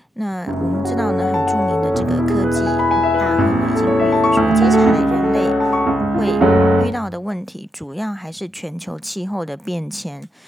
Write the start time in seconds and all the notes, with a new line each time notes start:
0.47 F#1 F#2
0.61 C#3
0.73 C#4
0.85 F#4
0.97 A4
1.09 C#5
1.22 F#5
1.34 A5
1.47 F#5
1.59 C#5
1.71 A4
1.82 C#4
1.94 E1 E2
2.07 B2
2.18 E4
2.30 G#4
2.44 B4
2.54 E5
2.67 G#5
2.79 B5
2.91 G#5
3.03 E5
3.14 B4
3.26 E4
3.39 A1
3.51 E2
3.63 E4
3.75 A4
3.87 C#5
4.00 E5
4.12 A5
4.24 C#6
4.37 D2
4.49 A2
4.62 F#4
4.73 A4
4.86 C#2
4.98 C#3
5.11 F#4
5.23 A4
5.35 C#5
5.47 F#5
5.60 A5
5.73 C#6
5.86 C#2
6.01 G#2
6.14 F4
6.27 G#4
6.41 F#1 C#2 F#3 A3 C#4 F#4